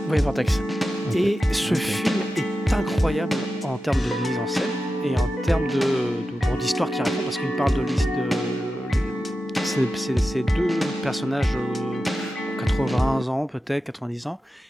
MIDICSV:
0, 0, Header, 1, 4, 480
1, 0, Start_track
1, 0, Key_signature, 2, "minor"
1, 0, Tempo, 625000
1, 1097, Time_signature, 4, 2, 24, 8
1, 10157, End_track
2, 0, Start_track
2, 0, Title_t, "Clean electric guitar"
2, 0, Program_c, 0, 27
2, 3156, Note_on_c, 0, 71, 74
2, 3244, Note_off_c, 0, 71, 0
2, 3258, Note_on_c, 0, 69, 87
2, 3947, Note_off_c, 0, 69, 0
2, 3974, Note_on_c, 0, 69, 78
2, 4106, Note_off_c, 0, 69, 0
2, 4123, Note_on_c, 0, 71, 69
2, 4208, Note_off_c, 0, 71, 0
2, 4215, Note_on_c, 0, 69, 69
2, 4432, Note_off_c, 0, 69, 0
2, 4935, Note_on_c, 0, 66, 106
2, 6106, Note_off_c, 0, 66, 0
2, 6143, Note_on_c, 0, 66, 76
2, 6830, Note_off_c, 0, 66, 0
2, 10157, End_track
3, 0, Start_track
3, 0, Title_t, "Vibraphone"
3, 0, Program_c, 1, 11
3, 0, Note_on_c, 1, 55, 96
3, 0, Note_on_c, 1, 57, 89
3, 0, Note_on_c, 1, 61, 88
3, 0, Note_on_c, 1, 64, 79
3, 0, Note_on_c, 1, 69, 102
3, 333, Note_off_c, 1, 55, 0
3, 335, Note_off_c, 1, 57, 0
3, 338, Note_off_c, 1, 61, 0
3, 341, Note_off_c, 1, 64, 0
3, 344, Note_off_c, 1, 69, 0
3, 362, Note_on_c, 1, 55, 95
3, 368, Note_on_c, 1, 57, 93
3, 374, Note_on_c, 1, 61, 87
3, 379, Note_on_c, 1, 64, 85
3, 385, Note_on_c, 1, 69, 101
3, 937, Note_off_c, 1, 55, 0
3, 940, Note_off_c, 1, 57, 0
3, 943, Note_off_c, 1, 61, 0
3, 945, Note_off_c, 1, 64, 0
3, 948, Note_off_c, 1, 69, 0
3, 1076, Note_on_c, 1, 55, 98
3, 1082, Note_on_c, 1, 57, 89
3, 1087, Note_on_c, 1, 61, 89
3, 1093, Note_on_c, 1, 64, 96
3, 1099, Note_on_c, 1, 69, 110
3, 1437, Note_off_c, 1, 55, 0
3, 1440, Note_off_c, 1, 57, 0
3, 1443, Note_off_c, 1, 61, 0
3, 1445, Note_off_c, 1, 64, 0
3, 1448, Note_off_c, 1, 69, 0
3, 1475, Note_on_c, 1, 55, 93
3, 1480, Note_on_c, 1, 57, 85
3, 1485, Note_on_c, 1, 61, 83
3, 1491, Note_on_c, 1, 64, 85
3, 1497, Note_on_c, 1, 69, 100
3, 1695, Note_off_c, 1, 55, 0
3, 1698, Note_off_c, 1, 57, 0
3, 1701, Note_off_c, 1, 61, 0
3, 1704, Note_off_c, 1, 64, 0
3, 1706, Note_off_c, 1, 69, 0
3, 1811, Note_on_c, 1, 55, 99
3, 1817, Note_on_c, 1, 57, 93
3, 1822, Note_on_c, 1, 61, 83
3, 1828, Note_on_c, 1, 64, 91
3, 1834, Note_on_c, 1, 69, 108
3, 2035, Note_off_c, 1, 55, 0
3, 2042, Note_off_c, 1, 57, 0
3, 2044, Note_off_c, 1, 61, 0
3, 2044, Note_on_c, 1, 55, 94
3, 2047, Note_off_c, 1, 64, 0
3, 2050, Note_off_c, 1, 69, 0
3, 2050, Note_on_c, 1, 57, 89
3, 2055, Note_on_c, 1, 61, 82
3, 2061, Note_on_c, 1, 64, 84
3, 2066, Note_on_c, 1, 69, 110
3, 2725, Note_off_c, 1, 55, 0
3, 2728, Note_off_c, 1, 57, 0
3, 2731, Note_off_c, 1, 61, 0
3, 2733, Note_off_c, 1, 64, 0
3, 2736, Note_off_c, 1, 69, 0
3, 2992, Note_on_c, 1, 54, 95
3, 2997, Note_on_c, 1, 59, 93
3, 3002, Note_on_c, 1, 61, 82
3, 3008, Note_on_c, 1, 62, 86
3, 3014, Note_on_c, 1, 69, 101
3, 3454, Note_off_c, 1, 54, 0
3, 3457, Note_off_c, 1, 59, 0
3, 3459, Note_off_c, 1, 61, 0
3, 3462, Note_off_c, 1, 62, 0
3, 3465, Note_off_c, 1, 69, 0
3, 3485, Note_on_c, 1, 54, 97
3, 3491, Note_on_c, 1, 59, 84
3, 3496, Note_on_c, 1, 61, 83
3, 3502, Note_on_c, 1, 62, 85
3, 3507, Note_on_c, 1, 69, 96
3, 4166, Note_off_c, 1, 54, 0
3, 4168, Note_off_c, 1, 59, 0
3, 4171, Note_off_c, 1, 61, 0
3, 4174, Note_off_c, 1, 62, 0
3, 4177, Note_off_c, 1, 69, 0
3, 4214, Note_on_c, 1, 54, 83
3, 4219, Note_on_c, 1, 59, 82
3, 4225, Note_on_c, 1, 61, 86
3, 4230, Note_on_c, 1, 62, 84
3, 4236, Note_on_c, 1, 69, 93
3, 4783, Note_off_c, 1, 54, 0
3, 4785, Note_off_c, 1, 59, 0
3, 4788, Note_off_c, 1, 61, 0
3, 4791, Note_off_c, 1, 62, 0
3, 4794, Note_off_c, 1, 69, 0
3, 4922, Note_on_c, 1, 54, 89
3, 4927, Note_on_c, 1, 59, 89
3, 4933, Note_on_c, 1, 61, 82
3, 4938, Note_on_c, 1, 62, 93
3, 4944, Note_on_c, 1, 69, 104
3, 5280, Note_off_c, 1, 54, 0
3, 5282, Note_off_c, 1, 59, 0
3, 5285, Note_off_c, 1, 61, 0
3, 5288, Note_off_c, 1, 62, 0
3, 5291, Note_off_c, 1, 69, 0
3, 5311, Note_on_c, 1, 54, 94
3, 5316, Note_on_c, 1, 59, 85
3, 5322, Note_on_c, 1, 61, 76
3, 5328, Note_on_c, 1, 62, 86
3, 5333, Note_on_c, 1, 69, 98
3, 5533, Note_off_c, 1, 54, 0
3, 5536, Note_off_c, 1, 59, 0
3, 5539, Note_off_c, 1, 61, 0
3, 5542, Note_off_c, 1, 62, 0
3, 5544, Note_off_c, 1, 69, 0
3, 5647, Note_on_c, 1, 54, 98
3, 5653, Note_on_c, 1, 59, 86
3, 5659, Note_on_c, 1, 61, 88
3, 5664, Note_on_c, 1, 62, 89
3, 5670, Note_on_c, 1, 69, 104
3, 5877, Note_off_c, 1, 54, 0
3, 5880, Note_off_c, 1, 59, 0
3, 5883, Note_off_c, 1, 61, 0
3, 5886, Note_off_c, 1, 62, 0
3, 5888, Note_off_c, 1, 69, 0
3, 5893, Note_on_c, 1, 54, 93
3, 5899, Note_on_c, 1, 59, 84
3, 5905, Note_on_c, 1, 61, 85
3, 5910, Note_on_c, 1, 62, 91
3, 5916, Note_on_c, 1, 69, 103
3, 6570, Note_off_c, 1, 54, 0
3, 6573, Note_off_c, 1, 59, 0
3, 6575, Note_off_c, 1, 61, 0
3, 6578, Note_off_c, 1, 62, 0
3, 6581, Note_off_c, 1, 69, 0
3, 6833, Note_on_c, 1, 55, 92
3, 6838, Note_on_c, 1, 57, 89
3, 6844, Note_on_c, 1, 61, 81
3, 6850, Note_on_c, 1, 64, 85
3, 6855, Note_on_c, 1, 69, 106
3, 7295, Note_off_c, 1, 55, 0
3, 7297, Note_off_c, 1, 57, 0
3, 7300, Note_off_c, 1, 61, 0
3, 7303, Note_off_c, 1, 64, 0
3, 7306, Note_off_c, 1, 69, 0
3, 7339, Note_on_c, 1, 55, 87
3, 7345, Note_on_c, 1, 57, 85
3, 7351, Note_on_c, 1, 61, 88
3, 7356, Note_on_c, 1, 64, 76
3, 7362, Note_on_c, 1, 69, 101
3, 8013, Note_off_c, 1, 55, 0
3, 8016, Note_off_c, 1, 57, 0
3, 8018, Note_off_c, 1, 61, 0
3, 8021, Note_off_c, 1, 64, 0
3, 8024, Note_off_c, 1, 69, 0
3, 8044, Note_on_c, 1, 55, 93
3, 8049, Note_on_c, 1, 57, 91
3, 8054, Note_on_c, 1, 61, 82
3, 8060, Note_on_c, 1, 64, 87
3, 8066, Note_on_c, 1, 69, 99
3, 8617, Note_off_c, 1, 55, 0
3, 8620, Note_off_c, 1, 57, 0
3, 8623, Note_off_c, 1, 61, 0
3, 8626, Note_off_c, 1, 64, 0
3, 8629, Note_off_c, 1, 69, 0
3, 8758, Note_on_c, 1, 55, 97
3, 8764, Note_on_c, 1, 57, 89
3, 8769, Note_on_c, 1, 61, 85
3, 8774, Note_on_c, 1, 64, 91
3, 8780, Note_on_c, 1, 69, 104
3, 9118, Note_off_c, 1, 55, 0
3, 9121, Note_off_c, 1, 57, 0
3, 9124, Note_off_c, 1, 61, 0
3, 9126, Note_off_c, 1, 64, 0
3, 9129, Note_off_c, 1, 69, 0
3, 9154, Note_on_c, 1, 55, 94
3, 9160, Note_on_c, 1, 57, 85
3, 9165, Note_on_c, 1, 61, 83
3, 9171, Note_on_c, 1, 64, 82
3, 9176, Note_on_c, 1, 69, 98
3, 9375, Note_off_c, 1, 55, 0
3, 9378, Note_off_c, 1, 57, 0
3, 9381, Note_off_c, 1, 61, 0
3, 9384, Note_off_c, 1, 64, 0
3, 9386, Note_off_c, 1, 69, 0
3, 9490, Note_on_c, 1, 55, 93
3, 9496, Note_on_c, 1, 57, 89
3, 9502, Note_on_c, 1, 61, 78
3, 9507, Note_on_c, 1, 64, 87
3, 9513, Note_on_c, 1, 69, 104
3, 9716, Note_off_c, 1, 55, 0
3, 9722, Note_off_c, 1, 57, 0
3, 9724, Note_off_c, 1, 61, 0
3, 9726, Note_on_c, 1, 55, 92
3, 9727, Note_off_c, 1, 64, 0
3, 9730, Note_off_c, 1, 69, 0
3, 9731, Note_on_c, 1, 57, 90
3, 9737, Note_on_c, 1, 61, 82
3, 9742, Note_on_c, 1, 64, 84
3, 9748, Note_on_c, 1, 69, 105
3, 10157, Note_off_c, 1, 55, 0
3, 10157, Note_off_c, 1, 57, 0
3, 10157, Note_off_c, 1, 61, 0
3, 10157, Note_off_c, 1, 64, 0
3, 10157, Note_off_c, 1, 69, 0
3, 10157, End_track
4, 0, Start_track
4, 0, Title_t, "Drums"
4, 130, Note_on_c, 9, 36, 90
4, 141, Note_on_c, 9, 42, 83
4, 207, Note_off_c, 9, 36, 0
4, 218, Note_off_c, 9, 42, 0
4, 368, Note_on_c, 9, 36, 95
4, 381, Note_on_c, 9, 42, 49
4, 381, Note_on_c, 9, 82, 48
4, 445, Note_off_c, 9, 36, 0
4, 457, Note_off_c, 9, 42, 0
4, 457, Note_off_c, 9, 82, 0
4, 531, Note_on_c, 9, 38, 36
4, 608, Note_off_c, 9, 38, 0
4, 624, Note_on_c, 9, 38, 112
4, 625, Note_on_c, 9, 42, 78
4, 631, Note_on_c, 9, 40, 88
4, 700, Note_off_c, 9, 38, 0
4, 702, Note_off_c, 9, 42, 0
4, 708, Note_off_c, 9, 40, 0
4, 854, Note_on_c, 9, 82, 48
4, 931, Note_off_c, 9, 82, 0
4, 1096, Note_on_c, 9, 36, 113
4, 1098, Note_on_c, 9, 42, 93
4, 1173, Note_off_c, 9, 36, 0
4, 1175, Note_off_c, 9, 42, 0
4, 1344, Note_on_c, 9, 42, 58
4, 1344, Note_on_c, 9, 82, 61
4, 1421, Note_off_c, 9, 42, 0
4, 1421, Note_off_c, 9, 82, 0
4, 1575, Note_on_c, 9, 42, 88
4, 1585, Note_on_c, 9, 38, 116
4, 1592, Note_on_c, 9, 40, 93
4, 1652, Note_off_c, 9, 42, 0
4, 1662, Note_off_c, 9, 38, 0
4, 1669, Note_off_c, 9, 40, 0
4, 1819, Note_on_c, 9, 82, 58
4, 1896, Note_off_c, 9, 82, 0
4, 2050, Note_on_c, 9, 36, 90
4, 2061, Note_on_c, 9, 42, 79
4, 2127, Note_off_c, 9, 36, 0
4, 2138, Note_off_c, 9, 42, 0
4, 2208, Note_on_c, 9, 38, 41
4, 2284, Note_off_c, 9, 38, 0
4, 2288, Note_on_c, 9, 36, 97
4, 2300, Note_on_c, 9, 42, 49
4, 2300, Note_on_c, 9, 82, 50
4, 2365, Note_off_c, 9, 36, 0
4, 2377, Note_off_c, 9, 42, 0
4, 2377, Note_off_c, 9, 82, 0
4, 2543, Note_on_c, 9, 38, 108
4, 2545, Note_on_c, 9, 42, 79
4, 2551, Note_on_c, 9, 40, 91
4, 2620, Note_off_c, 9, 38, 0
4, 2622, Note_off_c, 9, 42, 0
4, 2627, Note_off_c, 9, 40, 0
4, 2774, Note_on_c, 9, 82, 47
4, 2851, Note_off_c, 9, 82, 0
4, 3015, Note_on_c, 9, 36, 103
4, 3016, Note_on_c, 9, 49, 91
4, 3018, Note_on_c, 9, 42, 89
4, 3092, Note_off_c, 9, 36, 0
4, 3093, Note_off_c, 9, 49, 0
4, 3095, Note_off_c, 9, 42, 0
4, 3263, Note_on_c, 9, 42, 58
4, 3340, Note_off_c, 9, 42, 0
4, 3495, Note_on_c, 9, 42, 85
4, 3504, Note_on_c, 9, 38, 115
4, 3512, Note_on_c, 9, 40, 90
4, 3572, Note_off_c, 9, 42, 0
4, 3581, Note_off_c, 9, 38, 0
4, 3589, Note_off_c, 9, 40, 0
4, 3970, Note_on_c, 9, 36, 90
4, 3981, Note_on_c, 9, 42, 80
4, 4046, Note_off_c, 9, 36, 0
4, 4057, Note_off_c, 9, 42, 0
4, 4208, Note_on_c, 9, 36, 92
4, 4221, Note_on_c, 9, 42, 48
4, 4285, Note_off_c, 9, 36, 0
4, 4297, Note_off_c, 9, 42, 0
4, 4371, Note_on_c, 9, 38, 34
4, 4448, Note_off_c, 9, 38, 0
4, 4464, Note_on_c, 9, 38, 108
4, 4465, Note_on_c, 9, 42, 74
4, 4471, Note_on_c, 9, 40, 87
4, 4540, Note_off_c, 9, 38, 0
4, 4542, Note_off_c, 9, 42, 0
4, 4548, Note_off_c, 9, 40, 0
4, 4936, Note_on_c, 9, 36, 104
4, 4939, Note_on_c, 9, 42, 90
4, 5013, Note_off_c, 9, 36, 0
4, 5016, Note_off_c, 9, 42, 0
4, 5185, Note_on_c, 9, 42, 58
4, 5261, Note_off_c, 9, 42, 0
4, 5415, Note_on_c, 9, 42, 84
4, 5425, Note_on_c, 9, 38, 115
4, 5432, Note_on_c, 9, 40, 92
4, 5492, Note_off_c, 9, 42, 0
4, 5502, Note_off_c, 9, 38, 0
4, 5509, Note_off_c, 9, 40, 0
4, 5890, Note_on_c, 9, 36, 88
4, 5901, Note_on_c, 9, 42, 81
4, 5967, Note_off_c, 9, 36, 0
4, 5978, Note_off_c, 9, 42, 0
4, 6048, Note_on_c, 9, 38, 40
4, 6125, Note_off_c, 9, 38, 0
4, 6129, Note_on_c, 9, 36, 92
4, 6141, Note_on_c, 9, 42, 47
4, 6205, Note_off_c, 9, 36, 0
4, 6217, Note_off_c, 9, 42, 0
4, 6384, Note_on_c, 9, 38, 108
4, 6386, Note_on_c, 9, 42, 75
4, 6391, Note_on_c, 9, 40, 85
4, 6461, Note_off_c, 9, 38, 0
4, 6462, Note_off_c, 9, 42, 0
4, 6468, Note_off_c, 9, 40, 0
4, 6856, Note_on_c, 9, 36, 108
4, 6859, Note_on_c, 9, 42, 92
4, 6933, Note_off_c, 9, 36, 0
4, 6936, Note_off_c, 9, 42, 0
4, 7104, Note_on_c, 9, 42, 58
4, 7181, Note_off_c, 9, 42, 0
4, 7335, Note_on_c, 9, 42, 86
4, 7345, Note_on_c, 9, 38, 118
4, 7352, Note_on_c, 9, 40, 93
4, 7412, Note_off_c, 9, 42, 0
4, 7421, Note_off_c, 9, 38, 0
4, 7429, Note_off_c, 9, 40, 0
4, 7810, Note_on_c, 9, 36, 88
4, 7821, Note_on_c, 9, 42, 77
4, 7887, Note_off_c, 9, 36, 0
4, 7898, Note_off_c, 9, 42, 0
4, 8048, Note_on_c, 9, 36, 93
4, 8060, Note_on_c, 9, 42, 49
4, 8125, Note_off_c, 9, 36, 0
4, 8137, Note_off_c, 9, 42, 0
4, 8211, Note_on_c, 9, 38, 35
4, 8288, Note_off_c, 9, 38, 0
4, 8304, Note_on_c, 9, 38, 105
4, 8306, Note_on_c, 9, 42, 78
4, 8311, Note_on_c, 9, 40, 86
4, 8381, Note_off_c, 9, 38, 0
4, 8383, Note_off_c, 9, 42, 0
4, 8388, Note_off_c, 9, 40, 0
4, 8776, Note_on_c, 9, 36, 106
4, 8779, Note_on_c, 9, 42, 90
4, 8853, Note_off_c, 9, 36, 0
4, 8856, Note_off_c, 9, 42, 0
4, 9024, Note_on_c, 9, 42, 58
4, 9101, Note_off_c, 9, 42, 0
4, 9255, Note_on_c, 9, 42, 83
4, 9265, Note_on_c, 9, 38, 116
4, 9272, Note_on_c, 9, 40, 94
4, 9332, Note_off_c, 9, 42, 0
4, 9341, Note_off_c, 9, 38, 0
4, 9349, Note_off_c, 9, 40, 0
4, 9730, Note_on_c, 9, 36, 85
4, 9741, Note_on_c, 9, 42, 81
4, 9807, Note_off_c, 9, 36, 0
4, 9818, Note_off_c, 9, 42, 0
4, 9888, Note_on_c, 9, 38, 40
4, 9965, Note_off_c, 9, 38, 0
4, 9969, Note_on_c, 9, 36, 95
4, 9980, Note_on_c, 9, 42, 48
4, 10045, Note_off_c, 9, 36, 0
4, 10057, Note_off_c, 9, 42, 0
4, 10157, End_track
0, 0, End_of_file